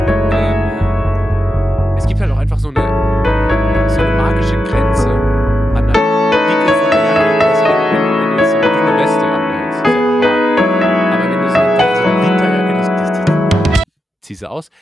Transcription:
Already playing: grand piano G#3 A3 D#4 E4 F#4 G#4 A4 B4 C#5 D#5 E5 F#5
0.06 fingered electric bass F#1, grand piano G#3 A3 E4 C#5
0.32 grand piano G#4 E5
0.80 fingered electric bass F#1
1.04 fingered electric bass F#1
1.29 fingered electric bass F#1
1.54 fingered electric bass F#1
1.78 fingered electric bass F#1
2.03 fingered electric bass G#1
2.76 fingered electric bass G#1, grand piano F#3 C#4 E4 G#4 A4
3.01 fingered electric bass G#1
3.25 fingered electric bass G#1, grand piano D#4 B4
3.49 fingered electric bass G#1, grand piano F#3 G#3 E4 C#5
3.74 fingered electric bass G#1, grand piano E4 C#5
3.98 fingered electric bass G#1, grand piano F#3 G#3 E4 B4
4.72 fingered electric bass G#1, grand piano C#4 A4
4.91 grand piano A4
4.97 fingered electric bass G#1, grand piano B3 G#4
5.22 fingered electric bass G#1
5.46 fingered electric bass G#1
5.71 fingered electric bass G#1
5.94 grand piano E3 A3 C#4 A4
6.32 grand piano D#4 B4
6.68 grand piano E4 C#5
6.92 grand piano E3 A3 C#4 A4 E5
7.16 grand piano G#4 E5
7.40 grand piano A4 E5
7.65 grand piano F#4 D#5
7.91 grand piano E3 A3 C#4
8.38 grand piano E4 C#5
8.63 grand piano E3 A3 C#4 D#4 B4
8.87 grand piano C#4 A4
9.85 grand piano B3 G#4
10.22 grand piano D#4 B4
10.57 grand piano F#3 G#3 E4 C#5
10.81 grand piano G#4 E5
11.55 grand piano G#4 E5
11.79 grand piano B4 F#5
12.04 grand piano F#3 G#3 E4
13.27 grand piano F#3 G#3 E4, high tom
13.51 mid tom
13.65 floor tom
13.75 fingered electric bass F#1, violin section E4 E5, kick, ride, shaker

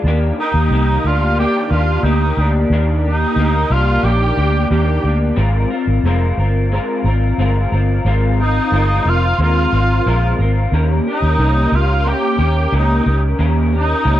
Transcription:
0.04 fingered electric bass D#2, clean electric guitar D#3 A#3
0.08 clean electric guitar D4 G4
0.40 clean electric guitar A#3 G4, cor anglais D#4
0.54 fingered electric bass D#2
0.70 fingered electric bass C2, clean electric guitar D#3 A#3
0.75 clean electric guitar G4
1.04 fingered electric bass D2, clean electric guitar D4 G4, cor anglais F4
1.09 clean electric guitar A#3
1.38 clean electric guitar D#3 A#3 D4 G4, cor anglais G4
1.64 cor anglais G4
1.70 fingered electric bass D#2, clean electric guitar D4 G4, cor anglais F4
1.74 clean electric guitar A#3
2.03 fingered electric bass D2, clean electric guitar A#3 G4, cor anglais D#4
2.37 fingered electric bass D2, clean electric guitar A#3 D4 G4
2.70 fingered electric bass D#2, clean electric guitar D#3 A#3 D4
2.74 clean electric guitar G4
3.05 clean electric guitar A#3 G4, cor anglais D#4
3.36 fingered electric bass D2, clean electric guitar A#3
3.41 clean electric guitar G4
3.70 fingered electric bass C2, clean electric guitar A#3 D4 G4, cor anglais F4
4.03 fingered electric bass A#1, clean electric guitar D#3 A#3 D4 G4, cor anglais G4
4.37 fingered electric bass D2, clean electric guitar A#3 D4 G4
4.70 fingered electric bass D#2, clean electric guitar D#3 A#3 D4 G4, cor anglais G4
5.04 fingered electric bass D2, clean electric guitar A#3 D4 G4
5.36 fingered electric bass G#1, clean electric guitar G#3 C4 F4 A#4
5.70 clean electric guitar C4 F4 A#4
5.87 fingered electric bass G#1
6.03 fingered electric bass F1, clean electric guitar G#3 C4 F4 A#4
6.37 fingered electric bass G1, clean electric guitar C4 F4 A#4
6.72 clean electric guitar G#3 C4 F4 A#4
7.04 fingered electric bass G#1, clean electric guitar C4 F4 A#4
7.38 fingered electric bass G1, clean electric guitar G#3 C4 F4 A#4
7.72 fingered electric bass G1, clean electric guitar C4 F4 A#4
8.05 fingered electric bass G#1, clean electric guitar G#3 C4 F4 A#4
8.39 clean electric guitar C4 F4 A#4, cor anglais D#4
8.72 fingered electric bass G1, clean electric guitar G#3 C4 F4 A#4
9.05 fingered electric bass F1, clean electric guitar C4 F4 A#4, cor anglais F4
9.38 fingered electric bass D#2, clean electric guitar G#3 C4 F4 A#4, cor anglais F4
9.73 fingered electric bass G#1, clean electric guitar C4 F4 A#4
10.06 fingered electric bass A#1, clean electric guitar G#3 C4 F4 A#4
10.39 fingered electric bass G#1, clean electric guitar C4 F4 A#4
10.72 fingered electric bass D#2, clean electric guitar D#3 A#3 C#4 G4 A#4
11.07 clean electric guitar C#4 G4 A#4, cor anglais D#4
11.22 fingered electric bass D#2
11.38 fingered electric bass C2, clean electric guitar D#3 A#3 C#4 G4 A#4
11.72 fingered electric bass C#2, clean electric guitar C#4 G4 A#4, cor anglais F4
12.05 clean electric guitar A#3 C#4 G4 A#4, cor anglais G4
12.38 fingered electric bass D#2, clean electric guitar C#4 G4 A#4
12.72 fingered electric bass C#2, clean electric guitar D#3 A#3 C#4 G4 A#4, cor anglais D#4
13.05 fingered electric bass C#2, clean electric guitar C#4 G4 A#4
13.39 fingered electric bass D#2, clean electric guitar D#3 A#3 C#4 G4 A#4
13.72 clean electric guitar C#4 G4 A#4, cor anglais D#4
14.04 fingered electric bass C#2, clean electric guitar D#3 A#3 C#4 G4 A#4

